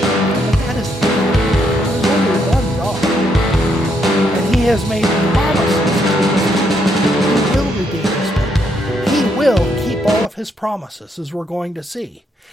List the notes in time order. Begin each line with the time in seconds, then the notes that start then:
Already playing: B3 E4 G#4 B4
0.02 G2 D3 G3, snare, open hi-hat
0.34 E2 B2, open hi-hat
0.53 kick, open hi-hat
0.85 open hi-hat
1.02 E2 B2 E3, snare, open hi-hat
1.32 A2 E3 A3, kick, open hi-hat
1.52 E2 B2 E3, kick, open hi-hat
1.85 E2 B2, open hi-hat
2.02 G2 D3 G3, snare, open hi-hat
2.34 E2 B2, open hi-hat
2.52 kick, open hi-hat
2.84 open hi-hat
2.94 snare
3.03 E2 B2 E3, snare, open hi-hat
3.35 A2 E3 A3, kick, open hi-hat
3.53 E2 B2 E3 F4 A4 C5, kick, open hi-hat
3.70 E4 G#4 B4
3.85 E2 B2, open hi-hat
4.02 G2 D3 G3, snare, open hi-hat
4.34 E2 B2, open hi-hat
4.54 kick, open hi-hat
4.85 open hi-hat
5.02 E2 B2 E3, snare, open hi-hat
5.34 A2 E3 A3, kick, open hi-hat
5.53 E2 B2 E3, snare
5.70 snare
5.85 E2 B2, snare
5.96 snare
6.03 G2 D3 G3, snare
6.21 snare
6.34 E2 B2, snare
6.45 snare
6.55 snare
6.70 snare
6.86 snare
6.95 snare
7.02 D2 D3 A3 D4 A4 D5, snare
7.21 snare
7.36 snare
7.45 snare
7.54 E2, kick, crash
7.86 C#2
8.04 B4 D5, snare, open hi-hat
8.21 B4 D5, snare
8.36 G4, kick
8.41 B4
8.55 G4, kick, open hi-hat
8.60 B4
8.75 D4 G4
8.88 B2
8.92 D4 G4
9.06 E2 E4, snare, open hi-hat
9.56 B2, kick, open hi-hat
9.89 E2
10.07 snare, open hi-hat